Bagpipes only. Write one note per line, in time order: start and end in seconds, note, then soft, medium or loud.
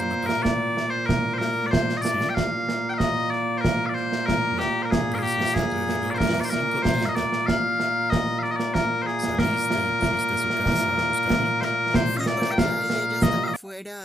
0.00 13.56 A#2 medium
0.00 13.56 A#3 medium
0.00 0.26 C5 medium
0.26 0.43 A#4 medium
0.43 0.90 D5 loud
0.90 1.06 C5 medium
1.06 1.34 A#4 medium
1.34 1.38 C5 medium
1.38 1.66 A#4 medium
1.66 1.71 D5 medium
1.71 1.97 C5 medium
1.97 2.02 D#5 medium
2.02 2.29 D5 loud
2.29 2.35 G5 medium
2.35 2.90 F5 loud
2.90 2.94 G5 medium
2.94 3.30 D#5 medium
2.94 2.98 F5 medium
3.30 3.58 D5 medium
3.58 3.86 A#4 medium
3.58 3.61 C5 medium
3.86 3.94 D5 medium
3.86 3.89 F5 medium
3.94 4.26 C5 medium
4.26 4.59 A#4 loud
4.59 4.82 G4 medium
4.82 4.91 A#4 medium
4.82 4.85 C5 medium
4.91 5.14 G#4 medium
5.14 5.22 G#4 medium
5.14 5.18 A#4 medium
5.22 5.54 G4 medium
5.54 6.10 G#4 loud
6.10 6.18 C5 medium
6.10 6.14 D5 medium
6.18 6.40 A#4 medium
6.40 6.45 D5 medium
6.45 6.50 C5 medium
6.50 6.83 A#4 medium
6.83 7.05 C5 medium
7.05 7.16 D#5 medium
7.05 7.09 F5 medium
7.16 7.46 D5 medium
7.46 8.10 F5 loud
8.10 8.39 D#5 loud
8.39 8.43 F5 medium
8.43 8.51 D5 medium
8.51 8.56 D#5 medium
8.56 8.74 D5 medium
8.74 9.02 A#4 medium
9.02 9.39 G#4 medium
9.02 9.06 C5 medium
9.39 11.61 A#4 medium
11.61 11.96 A#4 medium
11.61 11.64 C5 medium
11.96 12.17 C5 loud
12.17 12.28 D#5 medium
12.17 12.20 F5 medium
12.28 12.51 D5 loud
12.51 12.59 G5 medium
12.59 13.23 F5 loud
13.23 13.44 D#5 loud
13.44 13.54 D#5 medium
13.44 13.47 F5 medium